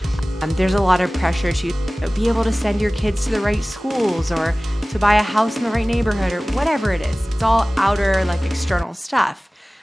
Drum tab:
RD |x---x---x-x---x-x---x---x---x---|x---x---x---x-x-x---x---x---x-x-|x---x---x---x---x---xxxxx---x-x-|x---x---x---x-x-x---x---x---x-x-|
SD |----------------------o-o-o-----|--------o---------o---o-o-o-----|------o-o-----------ooooo-----o-|--------o---------o---o-o-o-----|
BD |o-o-o-----o-----o---------------|o---------o-----------------o---|o-o-------o-o-------------o-----|o---------o-----------------o---|

RD |x---x---x---xxxxx---x---x-x---x-|x---x---x---x-x-x---x---x---x-x-|
SD |------o---o-oooo--o-------------|--------o---------o---o-o-o-----|
BD |o-o-----------------o-----o-----|o---------o-----------------o---|